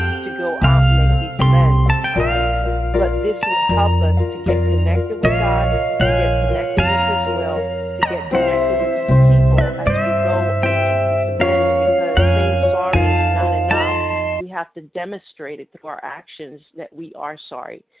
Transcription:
Already playing: ukulele C4 G4 A4 F5, pedal steel guitar G5
0.62 upright bass C2, ukulele C4 G4 A4 F5, pedal steel guitar F5
1.09 ukulele C4 A4 F5
1.39 upright bass C2, ukulele C4 G4 A4 F5, pedal steel guitar C6
1.86 ukulele C4 A4 F5, pedal steel guitar A5
2.04 pedal steel guitar G5
2.16 upright bass A#1, ukulele F4 A#4 D5 F5
2.20 pedal steel guitar F5
2.64 ukulele F4 A#4 F5
2.94 ukulele F4 A#4 D5 F5
3.43 pedal steel guitar A#5
3.69 upright bass F2, ukulele F4 A#4 D5 F5
4.17 ukulele F4 A#4 F5
4.46 upright bass F2, ukulele F4 A#4 D5 F5
4.94 ukulele F4 A#4 F5
5.23 upright bass A#1, ukulele F4 A#4 C#5 F5, pedal steel guitar C#5 F5, vibraphone D#5
5.71 ukulele F4 A#4 F5
6.00 upright bass A#1, ukulele F4 A#4 C#5 F5, vibraphone C#5, pedal steel guitar F5 G#5
6.48 ukulele F4 A#4 F5
6.59 pedal steel guitar F#5
6.77 upright bass F2, pedal steel guitar F5 A#5
7.24 ukulele F4 A#4 F5
7.54 ukulele A#4 C#5
8.03 pedal steel guitar D#5 F#5
8.31 upright bass C2, ukulele C4 E4 G4 C5, vibraphone C5, pedal steel guitar F5
8.36 pedal steel guitar C5
8.52 pedal steel guitar E5
8.79 ukulele C4 E4 C5
9.08 upright bass C2, ukulele C4 E4 G4 C5
9.57 ukulele C4 E4, pedal steel guitar D5
9.61 pedal steel guitar B4
9.81 vibraphone D5
9.86 upright bass G2, vibraphone C5, pedal steel guitar E5
9.90 pedal steel guitar C5
10.33 ukulele C4 E4 C5
10.63 ukulele C4 E4 G4 C5, pedal steel guitar E5 G5
11.39 upright bass F2, ukulele C#4 F4 A#4 C#5, vibraphone C#5, pedal steel guitar C#5 F5
11.87 ukulele C#4 F4 C#5
12.17 upright bass F2, ukulele C#4 F4 A#4 C#5, pedal steel guitar F5 G#5
12.63 ukulele C#4 F4 C#5
12.93 upright bass F2, ukulele D#4 F4 A4 C5, vibraphone F5, pedal steel guitar F5 G#5
13.04 pedal steel guitar A5
13.40 ukulele D#4 F4 C5
13.71 ukulele D#4 F4 A4 C5, vibraphone D#5, pedal steel guitar A5 C6

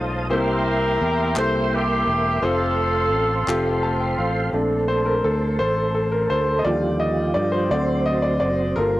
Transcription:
Already playing: fingered electric bass B1, grand piano G#3 A3 D#4 F4 C5, tonewheel organ C5 F5 A5 D#6
0.30 fingered electric bass C2, grand piano C3 A#3 E4 G4 C5, tonewheel organ A#3 E5 G5 C6, horn section E4 G4 A#4
1.01 fingered electric bass E2
1.36 fingered electric bass C2, grand piano A#3 E4 G4 A4, horn section C5, clap
1.74 horn section A#3 E4 G4
2.07 fingered electric bass E1
2.42 fingered electric bass F1, grand piano A3 C4 F4 C5, horn section C4 F4 A4, tonewheel organ A4 C5 F5
3.13 fingered electric bass A1
3.47 fingered electric bass F1, grand piano A3 C4 F4 G4, clap
3.83 grand piano A5
4.00 grand piano G5
4.18 fingered electric bass A1, grand piano F5
4.53 fingered electric bass A#1, grand piano A3 C4 D4, tonewheel organ A3 A4 C5
4.88 grand piano C5
5.06 grand piano A#4
5.24 fingered electric bass D2, grand piano A4
5.59 fingered electric bass A1, grand piano C5
5.94 grand piano A4
6.12 grand piano A#4
6.30 fingered electric bass D2, grand piano C5
6.59 grand piano D#5
6.64 fingered electric bass D#2, grand piano D3 G3 F4 D5, tonewheel organ F3 F4 G4
7.00 grand piano D#5
7.34 fingered electric bass G2, grand piano D5
7.52 grand piano C5
7.71 fingered electric bass D2, tonewheel organ F#3 C4 C5, grand piano A3 C4 F#4 D5
8.06 grand piano D#5
8.22 grand piano D5
8.40 fingered electric bass F#1, grand piano D5
8.76 fingered electric bass G1, tonewheel organ G3 A#3 F4, grand piano A#3 F4 A4 A#4

